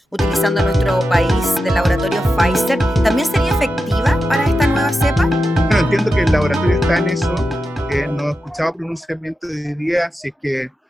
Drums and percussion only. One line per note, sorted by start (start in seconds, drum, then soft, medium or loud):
0.19 kick medium
0.19 cross-stick medium
0.19 closed hi-hat medium
0.33 cross-stick medium
0.46 closed hi-hat soft
0.59 kick medium
0.59 cross-stick medium
0.59 closed hi-hat soft
0.74 kick medium
0.74 closed hi-hat medium
0.89 cross-stick medium
1.01 closed hi-hat soft
1.14 kick medium
1.14 cross-stick medium
1.14 closed hi-hat soft
1.30 kick medium
1.30 cross-stick medium
1.30 closed hi-hat medium
1.57 cross-stick medium
1.57 closed hi-hat medium
1.70 kick medium
1.70 closed hi-hat soft
1.85 kick medium
1.85 cross-stick medium
1.85 closed hi-hat medium
2.00 closed hi-hat soft
2.12 cross-stick medium
2.12 closed hi-hat soft
2.25 kick medium
2.40 kick medium
2.40 cross-stick medium
2.40 closed hi-hat medium
2.55 cross-stick medium
2.55 closed hi-hat soft
2.68 closed hi-hat soft
2.80 kick medium
2.80 cross-stick medium
2.80 closed hi-hat soft
2.96 kick medium
2.96 closed hi-hat medium
3.10 cross-stick medium
3.10 closed hi-hat soft
3.23 closed hi-hat soft
3.36 kick medium
3.36 cross-stick medium
3.36 closed hi-hat soft
3.51 kick medium
3.51 cross-stick medium
3.51 closed hi-hat medium
3.78 cross-stick medium
3.78 closed hi-hat soft
3.91 kick medium
3.91 closed hi-hat soft
4.06 kick medium
4.06 cross-stick medium
4.06 closed hi-hat medium
4.21 closed hi-hat soft
4.34 cross-stick medium
4.34 closed hi-hat soft
4.46 kick medium
4.46 closed hi-hat soft
4.61 kick medium
4.61 cross-stick medium
4.61 closed hi-hat medium
4.76 cross-stick medium
4.89 closed hi-hat soft
5.01 kick medium
5.01 cross-stick medium
5.01 closed hi-hat soft
5.17 kick medium
5.17 closed hi-hat medium
5.32 cross-stick medium
5.43 closed hi-hat soft
5.56 kick medium
5.56 cross-stick medium
5.56 closed hi-hat soft
5.71 kick medium
5.71 cross-stick medium
5.71 closed hi-hat medium
5.99 cross-stick medium
5.99 closed hi-hat medium
6.12 kick medium
6.12 closed hi-hat soft
6.27 kick medium
6.27 cross-stick medium
6.27 closed hi-hat medium
6.42 closed hi-hat soft
6.54 cross-stick medium
6.54 closed hi-hat medium
6.67 kick medium
6.82 kick medium
6.82 cross-stick medium
6.82 closed hi-hat medium
6.96 cross-stick medium
6.96 closed hi-hat soft
7.09 closed hi-hat soft
7.22 kick medium
7.22 cross-stick medium
7.22 closed hi-hat soft
7.37 kick medium
7.37 closed hi-hat medium
7.51 cross-stick medium
7.51 closed hi-hat soft
7.64 closed hi-hat soft
7.76 kick medium
7.76 cross-stick medium
7.76 closed hi-hat soft
7.92 kick medium
7.92 cross-stick medium
7.92 closed hi-hat medium
8.19 cross-stick medium
8.19 closed hi-hat medium
8.32 kick medium
8.32 closed hi-hat soft
8.47 kick medium
8.47 cross-stick medium
8.47 closed hi-hat medium
8.62 closed hi-hat soft
8.74 cross-stick medium
8.74 closed hi-hat soft
8.87 kick medium
8.87 closed hi-hat soft